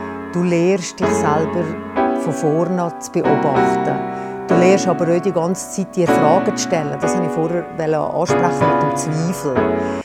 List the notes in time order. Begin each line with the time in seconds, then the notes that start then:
Already playing: F#2 A3 C#4 E4 G#4
1.02 F#2 G#3 C#4 E4 G#4
1.09 A3
1.96 B3 C#4 E4 G4
3.24 C3 G3 A#3 E4 F#4
3.54 C3 G3 A#3 E4 F#4
4.49 B2 A3 C#4 D4 E4 F#4
6.06 B2 A3 C#4 D4 E4 F#4
7.02 B3 D4 F#4 G#4
8.28 C#3 B3 D4 F4 G#4
8.61 C#3 B3 D4 E4 B4
8.68 F4
9.55 F#2 A3 B3 C#4 E4 G#4